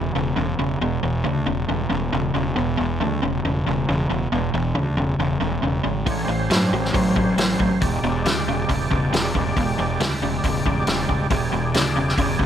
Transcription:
Already playing: fingered electric bass E1, overdriven electric guitar E2 C#3
0.15 fingered electric bass E1, overdriven electric guitar E2 C#3
0.37 fingered electric bass E1, overdriven electric guitar E2 C#3
0.59 fingered electric bass E1, overdriven electric guitar E2 C#3
0.81 fingered electric bass E1, overdriven electric guitar E2 B2
1.03 fingered electric bass E1, overdriven electric guitar E2 B2
1.24 fingered electric bass D2, overdriven electric guitar E2 C#3
1.47 fingered electric bass E1, overdriven electric guitar E2 C#3
1.69 fingered electric bass E1, overdriven electric guitar E2 C#3
1.90 fingered electric bass E1, overdriven electric guitar E2 C#3
2.13 fingered electric bass E1, overdriven electric guitar E2 C#3
2.34 fingered electric bass E1, overdriven electric guitar E2 C#3
2.56 fingered electric bass E1, overdriven electric guitar E2 B2
2.78 fingered electric bass E1, overdriven electric guitar E2 B2
3.01 fingered electric bass D2, overdriven electric guitar E2 C#3
3.22 fingered electric bass E1, overdriven electric guitar E2 C#3
3.45 fingered electric bass E1, overdriven electric guitar E2 C#3
3.67 fingered electric bass E1, overdriven electric guitar E2 C#3
3.89 fingered electric bass E1, overdriven electric guitar E2 C#3
4.10 fingered electric bass E1, overdriven electric guitar E2 C#3
4.32 fingered electric bass E1, overdriven electric guitar E2 B2
4.54 fingered electric bass E1, overdriven electric guitar E2 B2
4.75 fingered electric bass D2, overdriven electric guitar E2 C#3
4.97 fingered electric bass E1, overdriven electric guitar E2 C#3
5.19 fingered electric bass E1, overdriven electric guitar E2 C#3
5.41 fingered electric bass E1, overdriven electric guitar E2 C#3
5.63 fingered electric bass E1, overdriven electric guitar E2 C#3
5.84 fingered electric bass G#1, overdriven electric guitar E2 C#3
6.06 fingered electric bass A1, overdriven electric guitar A2 E3, tonewheel organ G#3 D4 C#5, kick, open hi-hat
6.23 tonewheel organ G3 C#4 C5
6.28 fingered electric bass A1, overdriven electric guitar A2 E3
6.50 fingered electric bass G2, overdriven electric guitar A2 F#3, snare, open hi-hat
6.73 fingered electric bass A1, overdriven electric guitar A2 F#3
6.85 snare
6.94 fingered electric bass A1, overdriven electric guitar A2 F#3, kick, open hi-hat
7.16 fingered electric bass A1, overdriven electric guitar A2 F#3, kick
7.38 fingered electric bass A1, overdriven electric guitar A2 F#3, snare, open hi-hat
7.59 fingered electric bass A1, overdriven electric guitar A2 F#3, kick
7.81 fingered electric bass E1, overdriven electric guitar E2 B2, tonewheel organ G#3 G4 D5, kick, open hi-hat
8.03 fingered electric bass E1, overdriven electric guitar E2 B2
8.26 fingered electric bass D2, overdriven electric guitar E2 C#3, snare, open hi-hat
8.48 fingered electric bass E1, overdriven electric guitar E2 C#3
8.69 fingered electric bass E1, overdriven electric guitar E2 C#3, kick, open hi-hat
8.91 fingered electric bass E1, overdriven electric guitar E2 C#3, kick
9.13 fingered electric bass E1, overdriven electric guitar E2 C#3, snare, open hi-hat
9.34 fingered electric bass E1, overdriven electric guitar E2 C#3, kick
9.56 fingered electric bass E1, overdriven electric guitar E2 B2, kick, open hi-hat
9.78 fingered electric bass E1, overdriven electric guitar E2 B2
10.00 fingered electric bass D2, overdriven electric guitar E2 C#3, snare, open hi-hat
10.22 fingered electric bass E1, overdriven electric guitar E2 C#3
10.44 fingered electric bass E1, overdriven electric guitar E2 C#3, kick, open hi-hat
10.66 fingered electric bass E1, overdriven electric guitar E2 C#3, kick
10.87 fingered electric bass E1, overdriven electric guitar E2 C#3, snare, open hi-hat
11.09 fingered electric bass E1, overdriven electric guitar E2 C#3, kick
11.30 fingered electric bass E1, overdriven electric guitar E2 B2, tonewheel organ G4 G#4 D5, kick, open hi-hat
11.52 fingered electric bass E1, overdriven electric guitar E2 B2
11.74 fingered electric bass D2, overdriven electric guitar E2 C#3, snare, open hi-hat
11.96 fingered electric bass E1, overdriven electric guitar E2 C#3
12.09 snare
12.18 fingered electric bass E1, overdriven electric guitar E2 C#3, kick, open hi-hat
12.39 fingered electric bass E1, overdriven electric guitar E2 C#3, kick

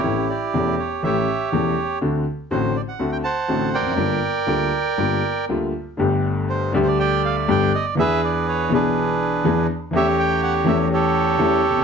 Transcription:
Already playing: bandoneon E4 G4 C#5
0.04 grand piano A1 A2 E3 A3 C#4 G4
0.29 bandoneon G4 D5
0.54 grand piano E1 E2 E3 A3 C#4 G4
0.79 bandoneon C#5
1.03 grand piano A1 A2 E3 A3 C#4 G4, bandoneon G4 C#5 E5
1.52 grand piano E1 E2 E3 A3 C#4 G4
2.01 grand piano D2 D3 A3 C4 F#4
2.51 grand piano A1 A2 D3 A3 C4 F#4, bandoneon C5
2.76 bandoneon D5
2.88 bandoneon F#5
2.99 grand piano D2 D3 A3 C4 F#4
3.12 bandoneon G5
3.24 bandoneon C5 F#5 A5
3.48 grand piano A1 A2 D3 A3 C4 F#4
3.74 bandoneon A#4 D5 G5
3.80 grand piano E2
3.85 grand piano F2
3.91 grand piano F#2
3.97 grand piano G1 G2 D3 G3 A#3 F4
4.47 grand piano D2 D3 G3 A#3 F4
4.98 grand piano G1 G2 D3 G3 A#3 F4
5.49 grand piano D2 D3 G3 A#3 F4
5.97 grand piano G1 G2 D3 G3 A3
6.01 grand piano G4
6.49 bandoneon C5
6.72 grand piano D2 D3 G3 A3 G4, bandoneon D5
6.82 bandoneon C5
6.87 bandoneon D5
7.00 bandoneon D5 G5
7.25 bandoneon F5
7.48 grand piano G1 G2 D3 G3 A3 G4, bandoneon G5
7.75 bandoneon D#5
7.97 grand piano E2 E3 B3 D4 G#4, bandoneon G#4 B4 E5
8.24 bandoneon D5
8.48 bandoneon C#5
8.69 grand piano B1 B2 E3 B3 D4
8.74 bandoneon D4 G#4 B4, grand piano G#4
9.44 grand piano E2 E3 B3 D4 G#4
9.91 grand piano E2 E3 A3 C#4
9.95 grand piano G4, bandoneon G4 C#5 E5
10.19 bandoneon G5
10.43 bandoneon F#5
10.65 grand piano E2 E3 A3 C#4, bandoneon E5
10.69 grand piano G4
10.93 bandoneon G4 A4 C#5
11.39 grand piano E2 E3 A3 C#4 G4
11.70 grand piano B1
11.77 grand piano C2

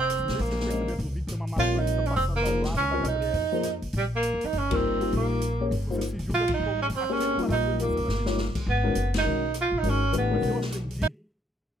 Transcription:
Already playing: upright bass F1
0.00 tenor saxophone C4
0.10 cross-stick, closed hi-hat
0.19 upright bass A#1
0.28 upright bass B1, snare, open hi-hat
0.39 upright bass A#1, tenor saxophone A#3, open hi-hat
0.50 snare
0.60 snare
0.69 upright piano G#3 C#4 G4 C5 D#5, closed hi-hat
0.88 open hi-hat
0.99 upright bass C#2, open hi-hat
1.27 upright bass A1, cross-stick, closed hi-hat
1.47 open hi-hat
1.56 upright bass A#1, upright piano C3 G3 F4 A#4 C#5, tenor saxophone F4, open hi-hat
1.78 tenor saxophone D#4
1.87 closed hi-hat
2.06 tenor saxophone C#4, open hi-hat
2.16 upright bass F1, tenor saxophone C4, open hi-hat
2.36 tenor saxophone A#3
2.45 upright piano F3 A#3 D#4 G#4 C5, cross-stick, closed hi-hat
2.64 snare, open hi-hat
2.74 upright bass C#2, tenor saxophone C#4, open hi-hat
2.91 upright piano G3 C4 F4 A#4 C#5
3.04 upright bass B1, tenor saxophone D#4, closed hi-hat
3.22 open hi-hat
3.33 upright bass F2, open hi-hat
3.52 upright piano F3 A#3 D#4 G#4 C5
3.63 cross-stick, closed hi-hat
3.82 upright bass A1, open hi-hat
3.93 upright bass A#1, open hi-hat
3.97 tenor saxophone G3
4.16 tenor saxophone A#3
4.23 closed hi-hat
4.33 upright bass D#2
4.41 upright bass F2, open hi-hat
4.46 tenor saxophone D#4
4.53 upright bass G1, open hi-hat
4.58 tenor saxophone C#4
4.70 upright piano G3 A#3 D#4 F4 A#4, kick, ride
4.75 tenor saxophone C4
5.01 upright piano G3 A#3 D#4 F4 G4, open hi-hat
5.12 upright bass A#1, open hi-hat
5.17 tenor saxophone A#3
5.41 closed hi-hat
5.60 upright piano A#3 C#4 G4 G#4 C#5
5.71 upright bass G1, open hi-hat
5.90 upright piano G3 A#3 D#4 F4 C5
6.01 cross-stick, closed hi-hat
6.19 upright bass G#1, open hi-hat
6.29 upright bass A#1, open hi-hat
6.34 tenor saxophone F4
6.48 kick, ride
6.54 tenor saxophone D#4
6.60 upright bass A1
6.82 tenor saxophone C#4
6.90 upright bass G1, open hi-hat
6.96 tenor saxophone C4
7.09 upright piano A#3 C#4 G4 G#4 C#5, tenor saxophone C#4
7.20 cross-stick, closed hi-hat
7.37 upright piano G3 A#3 D#4 F4 A#4, muted upright bass stroke, open hi-hat
7.49 upright bass A#1, tenor saxophone D#4, open hi-hat
7.79 upright piano G3 A#3 D#4 F4 A#4, tenor saxophone A#3, closed hi-hat
7.89 upright bass D#2
7.97 upright bass B1, open hi-hat
8.08 upright bass G1, snare
8.26 upright piano G3 A#3 D#4 F4 C#5, snare
8.38 snare
8.55 muted upright bass stroke, kick, crash
8.66 upright bass G#1, tenor saxophone B3
8.83 upright piano D#3 G#3 C#4 F#4 A#4
8.95 upright bass F#1, closed hi-hat
9.14 tenor saxophone D#4, snare, ride
9.24 upright bass B1, upright piano D#3 G#3 C#4 F#4 A#4
9.54 cross-stick, closed hi-hat
9.61 tenor saxophone F4
9.72 upright bass A#1
9.78 tenor saxophone D#4
9.83 upright bass G#1, upright piano D#3 G#3 C#4 F#4 A#4, open hi-hat
9.90 tenor saxophone C#4
10.12 upright bass A1, upright piano E3 A3 D4 G4 B4, closed hi-hat
10.18 tenor saxophone B3
10.31 upright piano D#3 G#3 C#4 F#4 A#4
10.42 upright bass B1, open hi-hat
10.61 snare
10.72 cross-stick, closed hi-hat
10.90 open hi-hat
11.01 upright bass G#1, tenor saxophone D#4, open hi-hat

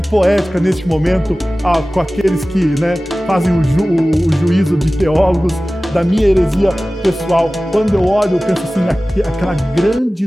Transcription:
Already playing: fm bass D2, ambient pad D4 F#4 A4
0.04 closed hi-hat
0.23 felt piano D4, closed hi-hat
0.38 felt piano F#3, snare
0.57 felt piano D3, closed hi-hat
0.72 kick, closed hi-hat, high bongo
0.91 kick, closed hi-hat
1.06 fm bass A1, felt piano A3, closed hi-hat
1.25 felt piano G#3, closed hi-hat
1.40 fm bass A1, felt piano A3, closed hi-hat
1.59 felt piano D4, closed hi-hat
1.74 felt piano D3, snare, closed hi-hat
1.94 closed hi-hat
2.08 closed hi-hat
2.27 felt piano D4, closed hi-hat
2.43 felt piano F#3, kick, closed hi-hat
2.62 felt piano D3, closed hi-hat
2.77 closed hi-hat
2.96 closed hi-hat
3.06 closed hi-hat
3.11 felt piano A3, snare, closed hi-hat
3.17 closed hi-hat
3.30 felt piano G#3, closed hi-hat
3.45 felt piano A3, kick, closed hi-hat, high bongo
3.54 kick
3.64 felt piano D4, kick, closed hi-hat
3.71 kick
3.79 felt piano D3, closed hi-hat
3.98 closed hi-hat, high bongo
4.13 fm bass F#2, kick, closed hi-hat
4.16 closed hi-hat
4.19 closed hi-hat
4.23 closed hi-hat
4.24 closed hi-hat
4.29 felt piano D4, snare, closed hi-hat
4.32 closed hi-hat
4.47 felt piano F#3, closed hi-hat
4.66 felt piano D3, closed hi-hat
4.81 fm bass A1, closed hi-hat, high bongo
4.88 closed hi-hat
4.93 closed hi-hat
5.00 kick, closed hi-hat
5.15 fm bass C#2, felt piano E3, ambient pad C#4 A4 B4 E5, kick, closed hi-hat
5.34 felt piano C#3, closed hi-hat
5.49 felt piano E3, closed hi-hat
5.68 felt piano A3, closed hi-hat
5.83 felt piano A2, snare, closed hi-hat
6.03 closed hi-hat
6.18 fm bass G#1, kick, closed hi-hat, high bongo
6.37 felt piano A3, kick, closed hi-hat
6.52 felt piano C#3, closed hi-hat
6.71 felt piano A2, closed hi-hat
6.78 closed hi-hat
7.05 snare, closed hi-hat
7.12 closed hi-hat
7.20 felt piano E3, closed hi-hat
7.29 closed hi-hat
7.39 felt piano C#3, closed hi-hat
7.54 felt piano E3, closed hi-hat
7.73 felt piano A3, closed hi-hat
7.88 felt piano A2, kick, closed hi-hat
7.91 kick
7.94 kick
7.98 kick
7.99 kick
8.04 kick, closed hi-hat
8.22 closed hi-hat
8.41 felt piano A3, closed hi-hat
8.49 closed hi-hat
8.56 felt piano C#3, snare, closed hi-hat
8.66 closed hi-hat
8.75 felt piano A2, closed hi-hat
8.90 fm bass G#1, kick, closed hi-hat, high bongo
9.09 kick, closed hi-hat
9.24 felt piano E3, closed hi-hat
9.34 closed hi-hat
9.43 felt piano C#3, high bongo
9.58 felt piano A3, kick, closed hi-hat
9.77 felt piano A3, snare, closed hi-hat
9.92 felt piano A3, closed hi-hat

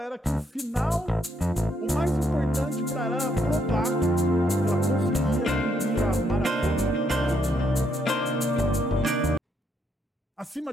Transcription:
0.26 fingered electric bass D2, ambient pad D3 A3 C4 F4, shaker
0.59 shaker
0.76 fingered electric bass A1, shaker
0.91 shaker
1.08 fingered electric bass A1
1.24 shaker
1.41 fingered electric bass F2, shaker
1.56 fingered electric bass A1, shaker
1.89 fingered electric bass D2, shaker
2.07 shaker
2.22 shaker
2.55 shaker
2.72 shaker
2.87 shaker
3.20 shaker
3.37 fingered electric bass A1, shaker
3.53 shaker
3.69 fingered electric bass A1
3.85 shaker
4.02 fingered electric bass F2, shaker
4.18 shaker
4.50 fingered electric bass G2, shaker
4.68 shaker
4.83 shaker
5.15 fingered electric bass D2, shaker
5.33 shaker
5.46 fingered electric bass C2, ambient pad C3 D#3 A#3 D5, hollow-body jazz guitar A#3 D4 D#4 C5, shaker
5.81 shaker
5.97 fingered electric bass G1, shaker
6.13 shaker
6.30 fingered electric bass G1
6.45 hollow-body jazz guitar A#3 D4 D#4 C5, shaker
6.63 fingered electric bass D#2, shaker
6.78 fingered electric bass G1, shaker
7.09 fingered electric bass C2, hollow-body jazz guitar A#3 D4 D#4 C5, shaker
7.29 shaker
7.44 shaker
7.76 shaker
7.94 shaker
8.07 hollow-body jazz guitar A#3 D4 D#4 C5, shaker
8.26 shaker
8.41 shaker
8.58 fingered electric bass G1, shaker
8.74 shaker
8.91 fingered electric bass G1
9.05 hollow-body jazz guitar A#3 D4 D#4 D5, shaker
9.24 fingered electric bass D#2, shaker

